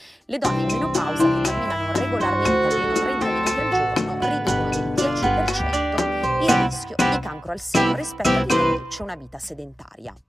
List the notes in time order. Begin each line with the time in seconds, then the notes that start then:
0.44 C2 C3 E3 G3 C4 D4 E4, high bongo, maracas
0.70 claves, maracas
0.82 C2
0.94 D4 E4, high bongo, maracas
1.19 C2 E3 G3 C4 D4 E4, maracas
1.45 E4, muted nylon-string guitar stroke, high bongo, claves, maracas
1.57 G2
1.70 E4
1.95 E3 G3 D4 E4, high bongo, low bongo, maracas
2.20 G2 F#4 C5, maracas
2.45 D2 D3 A3 C4 F#4, high bongo, claves, maracas
2.71 A4, maracas
2.83 D2
2.96 high bongo, maracas
3.21 D2 A3 C4 F#4 A4, high bongo, maracas
3.46 muted nylon-string guitar stroke, high bongo, claves, maracas
3.58 A1
3.72 F#4, high bongo
3.96 D3 A3 C4 F#4, high bongo, low bongo, claves, maracas
4.22 A1 B3, high bongo, maracas
4.47 G1 B2 D3 G3 B3 G4, high bongo, maracas
4.72 claves, maracas
4.85 G1
4.98 D4 F4, high bongo, maracas
5.22 G1 D3 G3 B3 G4, maracas
5.48 G4, muted nylon-string guitar stroke, high bongo, claves, maracas
5.60 D2
5.73 D4, maracas
5.98 D3 G3 B3 G4, high bongo, low bongo, maracas
6.23 B1 C5, maracas
6.48 C2 G3 B3 C4 E4 G4, low bongo, claves, maracas
6.99 C2 G3 B3 C4 E4 G4, low bongo, claves, maracas
7.74 C2 G3 B3 C4 E4 G4, low bongo, claves, maracas
8.25 C2 G3 B3 C4 E4 G4, low bongo, claves, maracas
8.50 C2 C3 E3 G3 B3 C4 E4 G4 B4 C5, low bongo, claves, maracas